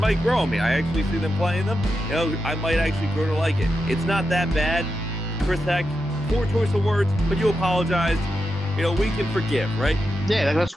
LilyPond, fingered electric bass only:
\new Staff \with { instrumentName = "Fingered electric bass" } { \clef bass \time 4/4 \key e \minor \tempo 4 = 67 e,,4 g,,4 a,,4 g,,4 | e,,4 a,,4 d,4 g,,4 | e,,4 g,,4 a,,4 g,,4 | }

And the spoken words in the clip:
might grow on me. I actually see them playing them. You know, I might actually grow to like it. It's not that bad. But Chris Heck, poor choice of words, but you apologized. You know, we can forgive, right? Yeah, that's